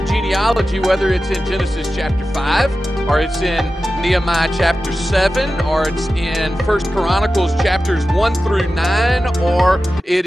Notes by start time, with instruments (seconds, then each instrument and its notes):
Already playing: sub bass G1, grand piano G3 A#3 D4 A#4, string section G3 D4 A#4, felt piano A5
0.09 grand piano D4, synth arpeggio sound G4, felt piano A#5, kick
0.22 grand piano A#4, string section G5
0.34 grand piano G3, synth arpeggio sound G4, closed hi-hat
0.47 grand piano A#3
0.59 grand piano G3, synth arpeggio sound G4, kick, cross-stick
0.71 grand piano A#3
0.83 grand piano D4, synth arpeggio sound A#4, felt piano G5, closed hi-hat
0.96 synth arpeggio sound D4, grand piano A#4
1.08 grand piano G3, kick
1.21 grand piano A#3, synth arpeggio sound C5
1.34 grand piano G3, closed hi-hat
1.46 grand piano A#3, synth arpeggio sound G4
1.59 grand piano D4, synth arpeggio sound G4, kick, cross-stick
1.72 grand piano A#4
1.84 grand piano G3, synth arpeggio sound G4, closed hi-hat
1.97 grand piano A#3
2.09 grand piano G3, synth arpeggio sound G4, kick
2.22 grand piano A#3
2.34 grand piano D4, synth arpeggio sound A#4, closed hi-hat
2.47 synth arpeggio sound D4, grand piano A#4
2.59 grand piano G3, kick, cross-stick
2.71 grand piano A#3, synth arpeggio sound C5
2.84 grand piano G3, closed hi-hat
2.97 grand piano A#3, synth arpeggio sound G4
3.09 sub bass F1, grand piano A3, synth arpeggio sound G4, felt piano F5, kick
3.22 grand piano E4
3.26 string section G4
3.34 grand piano E3, synth arpeggio sound G4, closed hi-hat
3.47 grand piano F3
3.58 grand piano E3, synth arpeggio sound G4, felt piano G5, kick, cross-stick
3.68 string section C4
3.72 grand piano F3
3.83 grand piano A3, synth arpeggio sound A4, felt piano A5, closed hi-hat
3.97 synth arpeggio sound D4, grand piano E4
4.09 grand piano E3, kick
4.22 grand piano F3, synth arpeggio sound C5
4.34 grand piano E3, closed hi-hat
4.47 grand piano F3, synth arpeggio sound G4
4.59 grand piano A3, synth arpeggio sound G4, kick, cross-stick
4.72 grand piano E4
4.85 grand piano E3, synth arpeggio sound G4, closed hi-hat
4.97 grand piano F3
5.09 grand piano E3, synth arpeggio sound G4, kick
5.22 grand piano F3
5.34 grand piano A3, synth arpeggio sound A4, closed hi-hat
5.47 synth arpeggio sound D4, grand piano E4
5.59 grand piano E3, kick, cross-stick
5.72 grand piano F3, synth arpeggio sound C5
5.84 grand piano E3, closed hi-hat
5.97 grand piano F3, synth arpeggio sound G4
6.09 grand piano A3, synth arpeggio sound G4, kick
6.22 grand piano E4
6.34 grand piano E3, synth arpeggio sound A4, closed hi-hat
6.47 grand piano F3
6.59 grand piano E3, synth arpeggio sound F4, kick, cross-stick
6.72 grand piano F3, synth arpeggio sound G5
6.84 grand piano A3, synth arpeggio sound G4, closed hi-hat
6.97 grand piano E4, synth arpeggio sound G4
7.09 sub bass D2, string section D3, grand piano F3, synth arpeggio sound G4, felt piano F5, kick
7.22 grand piano A3
7.34 grand piano D4, synth arpeggio sound G4, closed hi-hat
7.47 grand piano A4
7.55 string section A3
7.59 grand piano F3, synth arpeggio sound G4, felt piano G5, kick, cross-stick
7.73 grand piano A3
7.85 grand piano F3, synth arpeggio sound A4, closed hi-hat
7.97 grand piano A3, synth arpeggio sound D4
8.09 grand piano D4, felt piano A5, kick
8.22 grand piano A4, synth arpeggio sound C5
8.34 grand piano F3, closed hi-hat
8.47 grand piano A3, synth arpeggio sound G4
8.60 grand piano F3, synth arpeggio sound G4, kick, cross-stick
8.67 string section F4
8.73 grand piano A3
8.83 grand piano D4, synth arpeggio sound G4, felt piano F5, closed hi-hat
8.97 grand piano A4
9.10 grand piano F3, synth arpeggio sound G4, kick
9.22 grand piano A3
9.34 grand piano F3, synth arpeggio sound A4, closed hi-hat
9.47 grand piano A3, synth arpeggio sound D4
9.59 grand piano D4, kick, cross-stick
9.72 grand piano A4, synth arpeggio sound C5
9.84 grand piano F3, closed hi-hat
9.97 grand piano A3, synth arpeggio sound G4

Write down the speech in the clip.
genealogy, whether it's in Genesis chapter 5, or it's in Nehemiah chapter 7, or it's in First Chronicles chapters 1 through 9, or it